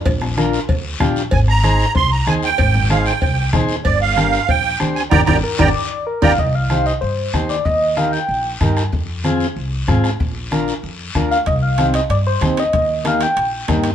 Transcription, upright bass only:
X:1
M:4/4
L:1/8
Q:1/4=189
K:Cm
V:1 name="Upright bass" clef=bass
B,,,4 D,,2 B,,,2 | A,,,4 C,,2 E,,2 | A,,,4 C,,2 E,,2 | G,,,4 B,,,2 D,,2 |
G,,, G,,, z G,,, z3 G,,, | C,,4 G,,2 E,,2 | E,,4 B,,,2 G,,2 | F,,4 C,,2 A,,2 |
B,,,4 F,,2 D,,2 | C,,4 G,,2 E,,2 | E,,4 B,,,2 G,,2 |]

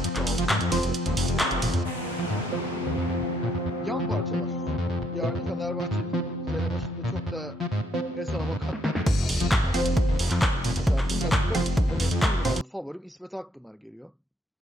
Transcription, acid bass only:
X:1
M:4/4
L:1/16
Q:1/4=133
K:Fm
V:1 name="Acid bass" clef=bass
F,, z2 F, A,, z F, z2 E,, F,, F,, F,,, z B,, F,, | F,, z2 F, A,, z F, z2 E,, F,, F,, F,,, z B,, F,, | F,, z2 F, A,, z F, z2 E,, F,, F,, F,,, z B,, F,, | F,, z2 F, A,, z F, z2 E,, F,, F,, F,,, z B,, F,, |
F,, z2 F, A,, z F, z2 E,, E,, A,, E,, z E, F,, | F,, z2 F, A,, z F, z2 E,, F,, F,, F,,, z B,, F,, | F,, z2 F, A,, z F, z2 E,, F,, F,, F,,, z B,, F,, |]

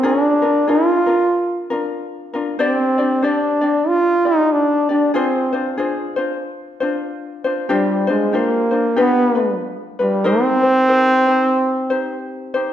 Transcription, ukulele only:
X:1
M:4/4
L:1/8
Q:"Swing" 1/4=94
K:Gphr
V:1 name="Ukulele"
[DFAB] [DFB] [DFAB] [DFB]2 [DFB]2 [DFB] | [DGcd] [DGd] [DGcd] [DGd]2 [Gd]2 [DGd] | [DFAc] [DFc] [DFAc] [DFc]2 [DFc]2 [DFc] | [DFGc] [DFc] [DFGc] [DFc] [DFG=B] [DFB]2 [DFB] |
[EGBc] [EGc] [EGBc] [EGc]2 [EGc]2 [EGc] |]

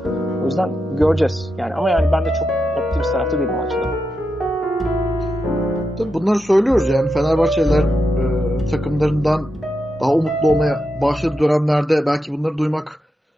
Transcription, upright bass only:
X:1
M:4/4
L:1/8
Q:"Swing" 1/4=63
K:G#m
V:1 name="Upright bass" clef=bass
G,,2 F,,2 D,,2 C,,2 | B,,, z =A,,,2 ^A,,,2 ^B,,,2 | =A,,,2 G,,,2 A,,,2 B,,,2 |]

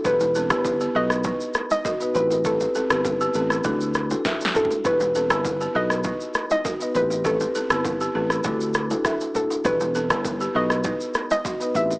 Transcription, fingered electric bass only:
X:1
M:4/4
L:1/16
Q:1/4=100
K:Bphr
V:1 name="Fingered electric bass" clef=bass
E,,,3 G,,,3 B,,,3 z4 z A,,,2- | A,,,2 z G,,,3 A,,,2 D,,4 z4 | E,,,3 G,,,3 B,,,3 z4 z A,,,2- | A,,,2 z G,,,3 A,,,2 D,,4 z4 |
E,,,3 G,,,3 B,,,3 z4 z A,,,2 |]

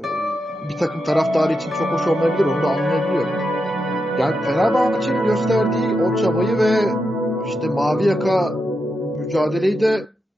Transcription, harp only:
X:1
M:4/4
L:1/8
Q:1/4=143
K:Bm
V:1 name="Harp"
d4- d e3 | d4- d c3 | B4- B c3 | B4- B A z2 |
B6 z2 | z8 |]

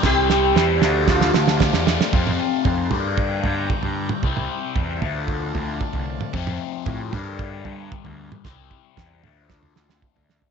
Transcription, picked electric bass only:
X:1
M:4/4
L:1/16
Q:1/4=114
K:Gdor
V:1 name="Picked electric bass" clef=bass
C,,4 E,,2 D,,4 D,,3 E,,2 z | F,,2 z2 F,,2 G,,4 G,,2 z G,,2 z | C,,2 z2 E,,2 D,,4 D,,2 z C,,2 z | F,,2 z2 A,,2 G,,4 G,,2 z D,,2 z |
C,,2 z2 E,,2 D,,4 D,,2 z D,,2 z |]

